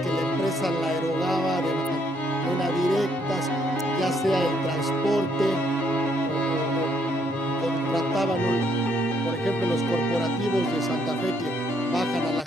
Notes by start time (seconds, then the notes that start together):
0.05 C#3 E4 G#4 C#5
0.33 C#4 E4 E5
0.60 E4 G#4 C#5
0.85 C#4 E4 E5
1.11 C#3 E4 G#4 C#5
1.37 C#4 E4 E5
1.62 E4 G#4 C#5
1.89 C#4 E4 E5
2.15 C#3 D#4 G#4 G#5
2.42 C4 F#4 F#5
2.68 D#4 G#4 G#5
2.95 C4 F#4 F#5
3.22 C#3 D#4 G#4 G#5
3.48 C4 F#4 F#5
3.76 D#4 G#4 G#5
4.01 C4 F#4 F#5
4.27 C#3 E4 G#4 C#5
4.53 C#4 E4 E5
4.78 E4 G#4 C#5
5.04 C#4 E4 E5
5.29 C#3 E4 G#4 C#5
5.54 C#4 E4 E5
5.79 E4 G#4 C#5
6.05 C#4 E4 E5
6.30 C#3 E4 G#4 C#5
6.56 C#4 E4 E5
6.82 E4 G#4 C#5
7.08 C#4 E4 E5
7.33 C#3 E4 G#4 C#5
7.59 C#4 E4 E5
7.85 E4 G#4 C#5
8.11 C#4 E4 E5
8.36 A#2 A#3 G4 A#5
8.61 C#4 A#4 G5
8.85 A#3 G4 A#5
9.11 C#4 A#4 G5
9.36 A#2 A#3 G4 A#5
9.62 C#4 A#4 G5
9.87 A#3 G4 A#5
10.13 C#4 A#4 G5
10.39 B2 B3 G4 G5
10.65 D4 F4 F5
10.91 B3 G4 G5
11.17 D4 F4 F5
11.42 B2 B3 G4 G5
11.68 D4 F4 F5
11.93 B3 G4 G5
12.18 D4 F4 F5